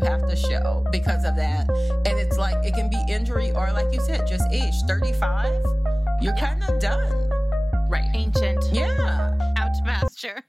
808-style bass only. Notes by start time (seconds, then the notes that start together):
0.02 C2
1.06 C2
1.48 G2
1.59 C2
1.69 A#1
2.31 A#1
3.36 A#1
4.40 A#1
4.81 F2
5.02 G#1
5.65 G#1
6.69 G#1
7.73 G#1
8.15 D#2
8.25 G#1
8.36 C#2
8.98 C#2
10.02 C#2